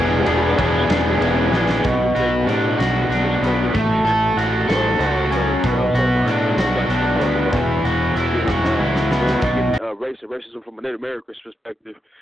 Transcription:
0.00 0.24 E1 medium
0.00 0.25 E3 medium
0.00 0.25 B3 medium
0.00 0.26 D4 loud
0.00 0.26 G#4 loud
0.26 0.55 E1 medium
0.26 0.56 E3 medium
0.26 0.57 B3 medium
0.26 0.57 D4 medium
0.26 0.58 G#4 medium
0.26 ride medium
0.57 0.87 E1 medium
0.57 0.88 E3 medium
0.57 0.89 B3 medium
0.57 0.89 D4 medium
0.57 0.90 G#4 medium
0.57 kick medium
0.57 ride medium
0.89 1.17 E1 medium
0.89 1.20 E3 medium
0.89 1.20 B3 loud
0.89 1.20 D4 loud
0.89 1.21 G#4 loud
0.89 snare loud
0.89 ride loud
1.21 1.49 E1 medium
1.21 1.51 E3 medium
1.21 1.52 B3 medium
1.21 1.52 D4 medium
1.21 1.53 G#4 medium
1.21 ride medium
1.52 1.81 A#1 medium
1.52 1.82 E3 medium
1.52 1.83 B3 medium
1.52 1.83 D4 medium
1.52 1.83 G#4 medium
1.52 snare medium
1.69 snare medium
1.84 2.12 B1 medium
1.84 3.42 B2 medium
1.84 kick loud
1.84 closed hi-hat medium
2.15 2.44 B1 medium
2.15 2.78 F#4 medium
2.15 closed hi-hat medium
2.47 2.75 A2 medium
2.47 3.09 D4 medium
2.47 closed hi-hat medium
2.78 3.07 B1 medium
2.78 4.04 F#4 medium
2.78 snare loud
2.78 closed hi-hat medium
3.09 3.37 B1 medium
3.09 3.74 D4 medium
3.09 closed hi-hat medium
3.41 3.69 B1 medium
3.41 3.74 B3 medium
3.41 closed hi-hat medium
3.73 4.02 A1 medium
3.73 5.32 A3 medium
3.73 kick loud
3.73 closed hi-hat medium
4.04 4.32 A1 medium
4.04 4.67 A4 medium
4.04 closed hi-hat medium
4.36 4.64 A1 medium
4.36 4.99 F#4 medium
4.36 closed hi-hat medium
4.68 4.96 A1 medium
4.68 5.63 A4 medium
4.68 snare medium
4.68 closed hi-hat medium
4.99 5.55 C#2 medium
4.99 5.95 F#4 medium
4.99 closed hi-hat medium
5.31 5.63 C#4 medium
5.31 closed hi-hat medium
5.63 5.91 B1 medium
5.63 7.21 B2 medium
5.63 kick loud
5.63 closed hi-hat medium
5.93 6.22 B1 medium
5.93 6.57 F#4 medium
5.93 closed hi-hat medium
6.26 6.54 A2 medium
6.26 6.89 D4 medium
6.26 closed hi-hat medium
6.56 6.85 B1 medium
6.56 7.56 F#4 medium
6.56 snare loud
6.56 closed hi-hat medium
6.88 7.17 B1 medium
6.88 7.53 D4 medium
6.88 closed hi-hat medium
7.20 7.48 D2 medium
7.20 9.11 B3 medium
7.20 closed hi-hat medium
7.53 7.81 E1 medium
7.53 9.11 E3 medium
7.53 kick loud
7.53 closed hi-hat medium
7.83 8.12 E1 medium
7.83 8.47 F#4 medium
7.83 closed hi-hat medium
8.15 8.43 E1 medium
8.15 8.78 E4 medium
8.15 closed hi-hat medium
8.48 8.75 E1 medium
8.48 9.73 F#4 medium
8.48 kick medium
8.48 snare medium
8.65 snare medium
8.79 9.35 C#2 medium
8.79 9.42 E4 medium
8.96 snare medium
9.11 9.42 B3 medium
9.11 snare medium
9.27 snare medium
9.42 9.70 B1 medium
9.42 9.78 B2 medium
9.42 kick loud
9.42 closed hi-hat medium
9.73 9.78 B1 medium
9.73 9.78 F#4 medium
9.73 closed hi-hat medium

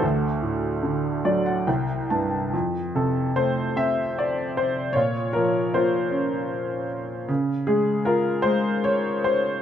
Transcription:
0.00 1.63 D2 medium
0.00 1.64 A3 soft
0.00 1.64 D4 soft
0.00 1.62 F#4 medium
0.42 1.63 A2 soft
0.83 1.65 D3 soft
1.25 1.66 F#3 soft
1.25 1.45 D5 medium
1.46 1.66 F#5 soft
1.67 2.51 C2 soft
1.67 2.07 G5 soft
2.10 2.52 G2 soft
2.10 2.50 A5 soft
2.53 4.92 F2 soft
2.95 4.53 C3 soft
2.95 3.38 A4 medium
3.36 4.92 A3 soft
3.36 3.78 C5 medium
3.76 4.92 C4 soft
3.76 4.14 E5 medium
4.19 4.59 D5 medium
4.57 4.98 C5 medium
4.93 7.25 A#2 medium
4.93 5.75 F4 soft
4.93 5.35 C#5 medium
5.33 6.86 F3 soft
5.33 5.70 A#4 medium
5.74 7.25 A#3 soft
5.74 6.87 F4 soft
5.74 6.86 C5 medium
6.11 7.25 C#4 soft
7.28 9.61 C#3 medium
7.67 8.44 G#3 soft
7.67 8.04 G#4 medium
8.05 9.61 F4 medium
8.05 8.42 A#4 medium
8.42 9.61 G#3 soft
8.42 8.85 C5 medium
8.84 9.22 C#5 medium
9.24 9.61 C5 medium

